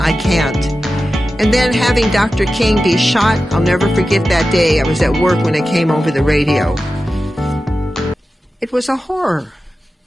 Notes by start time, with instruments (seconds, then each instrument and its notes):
Already playing: fingered electric bass D3, synth keys F#3 A3 C#4 D4 A4
0.09 clean electric guitar A3 C#4 F#4 A4, closed hi-hat
0.24 fingered electric bass A1, synth keys F#3 A3 C#4 D4 A4, muted clean electric guitar stroke, kick, closed hi-hat
0.39 clean electric guitar A3 C#4 F#4 A4, closed hi-hat
0.54 fingered electric bass D3, synth keys F#3 A3 C#4 D4 A4, clean electric guitar A3 C#4 F#4 A4, kick, closed hi-hat
0.70 muted clean electric guitar stroke, closed hi-hat
0.84 fingered electric bass G1, synth keys F#3 A3 C#4 D4 A4, snare, clap, closed hi-hat
0.99 muted clean electric guitar stroke, closed hi-hat
1.13 fingered electric bass A1, synth keys F#3 A3 C#4 D4 A4, clean electric guitar A3 C#4 F#4 A4, kick, closed hi-hat
1.28 muted clean electric guitar stroke, closed hi-hat
1.43 fingered electric bass B1, synth keys F#3 A3 B3 D4 A4, clean electric guitar A3 D4 F#4 A4, kick, closed hi-hat
1.58 closed hi-hat
1.72 fingered electric bass B2, synth keys F#3 A3 B3 D4 A4, muted clean electric guitar stroke, closed hi-hat
1.87 fingered electric bass B2, clean electric guitar A3 D4 F#4 A4, kick, closed hi-hat
2.02 fingered electric bass B1, synth keys F#3 A3 B3 D4 A4, clean electric guitar A3 D4 F#4 A4, snare, clap, closed hi-hat
2.17 muted clean electric guitar stroke, closed hi-hat
2.32 fingered electric bass B2, synth keys F#3 A3 B3 D4 F#4, muted clean electric guitar stroke, kick, closed hi-hat
2.47 clean electric guitar A3 D4 F#4 A4, closed hi-hat
2.62 fingered electric bass F#1, synth keys F#3 A3 B3 D4 A4, muted clean electric guitar stroke, kick, closed hi-hat
2.77 clean electric guitar A3 D4 F#4 A4, closed hi-hat
2.91 fingered electric bass B2, synth keys F#3 A3 B3 D4 A4, clean electric guitar A3 D4 F#4 A4, closed hi-hat
3.07 muted clean electric guitar stroke, closed hi-hat
3.21 fingered electric bass F#1, synth keys F#3 A3 B3 D4 A4, muted clean electric guitar stroke, snare, clap, closed hi-hat
3.36 muted clean electric guitar stroke, closed hi-hat
3.51 fingered electric bass G1, synth keys F#3 A3 B3 D4 A4, closed hi-hat
3.66 muted clean electric guitar stroke, closed hi-hat
3.80 fingered electric bass A1, clean electric guitar E3 B3 C#4 A4, synth keys E3 A3 B3 C#4 A4, closed hi-hat
3.96 closed hi-hat
4.10 fingered electric bass A2, synth keys E3 A3 B3 C#4 F#4, muted clean electric guitar stroke, closed hi-hat
4.25 fingered electric bass A2, clean electric guitar E3 B3 C#4 A4, kick, closed hi-hat
4.40 fingered electric bass A1, clean electric guitar E3 B3 C#4 A4, synth keys E3 A3 B3 C#4 A4, snare, clap, closed hi-hat
4.55 muted clean electric guitar stroke, closed hi-hat
4.70 fingered electric bass A2, synth keys E3 A3 B3 C#4 G4, muted clean electric guitar stroke, kick, closed hi-hat
4.85 clean electric guitar E3 B3 C#4 A4, closed hi-hat
4.99 fingered electric bass E2, synth keys E3 A3 B3 C#4 E4, muted clean electric guitar stroke, kick, closed hi-hat
5.14 clean electric guitar E3 B3 C#4 A4, closed hi-hat
5.29 fingered electric bass A2, synth keys E3 A3 B3 C#4 A4, clean electric guitar E3 B3 C#4 A4, closed hi-hat
5.44 muted clean electric guitar stroke, closed hi-hat
5.59 synth keys E3 A3 B3 C#4 A4
5.88 synth keys E3 A3 B3 C#4 A4
6.18 fingered electric bass G1, synth keys G3 B3 D4 A4, kick
6.48 fingered electric bass G2, synth keys G3 B3 D4 F#4
6.63 fingered electric bass G2, kick
6.77 fingered electric bass G1, synth keys G3 B3 D4 E4, snare, clap
7.07 fingered electric bass G2, synth keys G3 B3 D4 F#4, kick
7.37 fingered electric bass D2, synth keys G3 B3 D4 A4
7.67 fingered electric bass G2, synth keys G3 B3 D4 A4, kick
7.96 fingered electric bass E1, synth keys G3 B3 D4 A4, snare, clap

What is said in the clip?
I can't. And then having Dr. King be shot, I'll never forget that day. I was at work when it came over the radio. It was a horror.